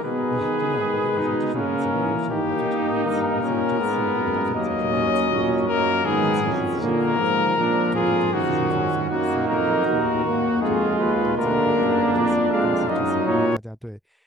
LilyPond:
<<
  \new Staff \with { instrumentName = "Trumpet" } { \time 3/4 \key gis \minor \tempo 4 = 80 b'2 ais'4 | g'4 ais'2 | dis''4. ais'8 aes'8 r8 | ais'4. gis'8 fis'4 |
\key ees \minor ges'8 bes'8 bes'8 ges'8 aes'8 ces''8 | bes'4 d''8 f''8 ees''8 des''8 | }
  \new Staff \with { instrumentName = "Trumpet" } { \time 3/4 \key gis \minor gis'4. dis'8 cis'4 | dis'4. cis'8 b4 | ais8 cis'8 cis'8 ais8 ces'8 cis'8 | ais8 r8 d'8 eis'8 dis'8 cis'8 |
\key ees \minor bes4 ges'4 f'4 | d'2 ees'4 | }
  \new Staff \with { instrumentName = "Trombone" } { \clef bass \time 3/4 \key gis \minor b4 gis4 ais4 | ais2 gis4 | fis2 dis8 r8 | d8 eis8 eis4 dis4 |
\key ees \minor ees'4. bes8 aes4 | bes4. aes8 ges4 | }
  \new Staff \with { instrumentName = "Euphonium" } { \clef bass \time 3/4 \key gis \minor b,8 dis8 dis8 b,8 cis8 e8 | dis4 g,8 ais,8 gis,8 fis,8 | dis,4 ais,8 fis,8 aes,8 f,8 | ais,8 gis,8 ais,8 eis,8 fis,4 |
\key ees \minor ges,8 f,8 ees,8 ees,8 f,8 ees,8 | d,8 ges,8 f,8 f,8 ges,8 bes,8 | }
>>